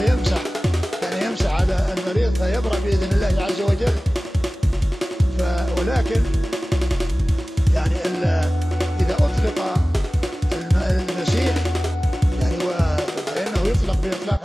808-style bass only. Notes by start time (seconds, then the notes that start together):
0.07 B1
0.26 B1
0.64 E2
1.40 F#1
1.59 F#1
1.78 F#1
2.16 B1
3.11 F#1
3.30 F#1
3.68 B1
3.87 C#2
4.63 F#1
4.82 F#1
5.20 B1
6.15 F#1
6.34 F#1
6.72 B1
6.91 E1
7.10 C#2
7.20 E1
7.67 B1
7.86 B1
8.24 E2
9.19 B1
9.38 B1
9.76 E2
9.95 F#1
10.71 B1
10.90 B1
11.28 E2
12.22 B1
12.42 B1
12.79 E2
13.55 F#1
13.74 F#1
13.93 F#1
14.31 B1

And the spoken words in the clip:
يمسح كان يمسح على المريض فيبرأ بإذن الله عز وجل. ف ولكن يعني إذا أطلق المسيح يعني فإنه يطلق بإطلاق